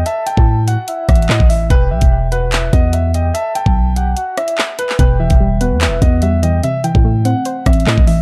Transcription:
<<
  \new Staff \with { instrumentName = "Soft synth lead" } { \time 4/4 \key e \minor \tempo 4 = 146 a''4. fis''8 e''8 fis''4 e''8 | g''4. fis''8 e''8 fis''4 g''8 | a''4. g''8 fis''8 e''8 r4 | g''4. fis''8 e''8 fis''4 g''8 |
r1 | }
  \new Staff \with { instrumentName = "Grand piano" } { \time 4/4 \key e \minor e''8 g''4 fis''4 e''8 dis''8 e''8 | b'8 e''4 b'4 dis''8 e''8 dis''8 | e''8 g''4 fis''4 e''4 b'8 | b'8 e''4 b'4 dis''8 e''8 dis''8 |
e''8 g''4 fis''4 e''8 dis''8 e''8 | }
  \new Staff \with { instrumentName = "Synth pluck" } { \clef bass \time 4/4 \key e \minor r1 | r1 | r1 | b,8 e8 g8 b8 b'8 b8 g8 e8 |
c8 e8 a8 c'8 c''8 c'8 a8 e8 | }
  \new Staff \with { instrumentName = "808-style bass" } { \clef bass \time 4/4 \key e \minor r8. a,4 r8. a,,8 a,16 a,,8. | e,,8 b,,16 e,,4.~ e,,16 e,4. | r8. b,,4~ b,,16 r2 | e,,8. e,,4 e,16. e,,16. e,4. |
r8. a,4 r8. a,,8 a,16 a,,8. | }
  \new DrumStaff \with { instrumentName = "Drums" } \drummode { \time 4/4 hh8 hh16 bd16 r8 hh8 \tuplet 3/2 { hh16 r16 r16 <hh bd ss>16 hh16 hh16 } hc16 bd16 hho8 | <hh bd>8. <hh bd>16 r8 hh8 <hc hh>8 <hh bd>8 hh8 hh8 | hh8 hh16 bd16 r8 hh8 hh8 <hh ss>16 hh16 hc8 hh16 hc16 | <hh bd>8. <hh bd>16 r8 hh8 <hc hh>8 <hh bd>8 hh8 hh8 |
hh8 hh16 bd16 r8 hh8 \tuplet 3/2 { hh16 r16 r16 <hh bd ss>16 hh16 hh16 } hc16 bd16 hho8 | }
>>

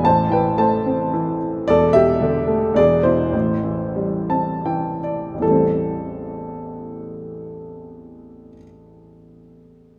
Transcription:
<<
  \new Staff \with { instrumentName = "Grand piano" } { \time 3/4 \key a \minor \tempo 4 = 87 << { r2. | r2. | r4. a''8 g''8 d''8 | r2. |
r2. | } \\ { <c'' a''>8 <b' g''>8 <c'' a''>4. r8 | <a' d''>8 <g' e''>4. <gis' d''>8 <e' c''>8~ | <e' c''>2~ <e' c''>8 r8 | a'2.~ |
a'2. | } >> }
  \new Staff \with { instrumentName = "Grand piano" } { \clef bass \time 3/4 \key a \minor <a,, a,>8 e8 a8 c'8 e4 | <e,, e,>8 b,8 d8 a8 <e,, e,>8 b,8 | <a,, a,>8 e8 g8 c'8 e4 | <a,, e, e g a c'>2.~ |
<a,, e, e g a c'>2. | }
>>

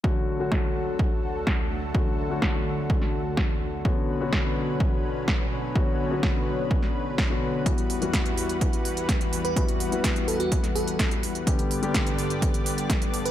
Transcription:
<<
  \new Staff \with { instrumentName = "FM electric piano" } { \time 4/4 \key d \major \tempo 4 = 126 r1 | r1 | r1 | r1 |
r2. r8. b'16 | b'16 r4 r16 a'16 fis'16 r8 a'8. r8. | r2. r8. b'16 | }
  \new Staff \with { instrumentName = "Grand piano" } { \time 4/4 \key d \major <d fis a fis'>8. <d fis a fis'>16 r2. | <d fis a fis'>8. <d fis a fis'>16 r2. | <d b cis' fis'>8. <d b cis' fis'>16 r2. | <d b cis' fis'>8. <d b cis' fis'>16 r2 r16 <d b cis' fis'>8. |
<e g b fis'>8. <e g b fis'>16 r2. | <e g b fis'>8. <e g b fis'>16 r2. | <d g b g'>8. <d g b g'>16 r2. | }
  \new Staff \with { instrumentName = "Analog synth pad" } { \clef bass \time 4/4 \key d \major << { a'1~ | a'1 | b'1~ | b'1~ |
b'1~ | b'1 | d''1 | } \\ { <d, d a fis'>1~ | <d, d a fis'>1 | <b, d fis cis'>1~ | <b, d fis cis'>1 |
<e, e g fis'>1~ | <e, e g fis'>1 | <g, d b g'>1 | } >> }
  \new DrumStaff \with { instrumentName = "Drums" } \drummode { \time 4/4 bd4 <bd sn>4 bd4 <bd sn>4 | bd4 <bd sn>4 bd16 sn8. <bd sn>4 | bd4 <bd sn>4 bd4 <bd sn>4 | bd4 <bd sn>4 bd16 sn8. <bd sn>4 |
<hh bd>16 hh16 hho16 hh16 <hh bd sn>16 hh16 hho16 hh16 <hh bd>16 hh16 hho16 hh16 <hh bd sn>16 hh16 hho16 hh16 | <hh bd>16 hh16 hho16 hh16 <hh bd sn>16 hh16 hho16 hh16 <hh bd>16 <hh sn>16 hho16 hh16 <hh bd sn>16 hh16 hho16 hh16 | <hh bd>16 hh16 hho16 hh16 <hh bd sn>16 hh16 hho16 hh16 <hh bd>16 hh16 hho16 hh16 <hh bd sn>16 hh16 hho16 hh16 | }
>>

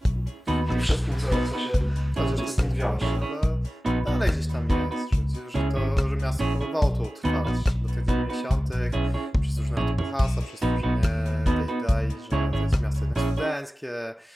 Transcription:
<<
  \new Staff \with { instrumentName = "Clean electric guitar" } { \time 4/4 \key b \major \tempo 4 = 71 r8 <b dis' fis' b'>16 <b dis' fis' b'>16 r8 <b dis' fis' b'>16 <b dis' fis' b'>16 r8 <cis' e' gis' cis''>16 <cis' e' gis' cis''>16 r8 <cis' e' gis' cis''>16 <cis' e' gis' cis''>16 | r8 <b dis' fis' b'>16 <b dis' fis' b'>16 r8 <b dis' fis' b'>16 <b dis' fis' b'>16 r8 <cis' e' gis' cis''>16 <cis' e' gis' cis''>16 r8 <cis' e' gis' cis''>16 <cis' e' gis' cis''>16 | r8 <b dis' fis' b'>16 <b dis' fis' b'>16 r8 <b dis' fis' b'>16 <b dis' fis' b'>16 r8 <cis' e' gis' cis''>16 <cis' e' gis' cis''>16 r8 <cis' e' gis' cis''>16 <cis' e' gis' cis''>16 | r8 <b dis' fis' b'>16 <b dis' fis' b'>16 r8 <b dis' fis' b'>16 <b dis' fis' b'>16 r8 <cis' e' gis' cis''>16 <cis' e' gis' cis''>16 r8 <cis' e' gis' cis''>16 <cis' e' gis' cis''>16 | }
  \new Staff \with { instrumentName = "Fingered electric bass" } { \clef bass \time 4/4 \key b \major b,,16 r16 dis,16 ais,,16 b,,8. r16 cis,8 ais,,16 r16 b,,8 ais,,16 r16 | b,,16 r16 ais,,16 b,,16 dis,8. r16 cis,16 r16 cis,16 gis,,16 cis,8 ais,,16 r16 | b,,16 r16 dis,16 ais,,16 b,,8. r16 cis,16 ais,,16 b,,16 r16 cis,8 ais,,16 r16 | b,,16 r16 ais,,16 b,,16 dis,8. r16 cis,16 r16 cis,16 gis,,16 cis,8 ais,,16 r16 | }
  \new DrumStaff \with { instrumentName = "Drums" } \drummode { \time 4/4 <hh bd>16 hh16 hh16 ss16 <hh bd ss>16 hh16 <hh bd>8 <hh bd>16 hh16 hh8 <hh bd ss>16 hh16 hho8 | <hh bd>16 hh16 hh16 hh16 <hh bd ss>16 hh16 <hh bd>16 hh16 <hh bd>16 hh16 hh8 <hh bd ss>16 hh16 hho16 hh16 | <hh bd>16 hh16 hh16 ss16 <hh bd ss>16 hh16 <hh bd>16 hh16 <hh bd>16 hh16 hh8 <bd tommh>8 toml16 tomfh16 | <cymc bd>16 hh16 hh8 <hh bd ss>16 hh16 <hh bd>16 hh16 <hh bd>16 hh16 hh8 <hh bd ss>16 hh16 hho16 hh16 | }
>>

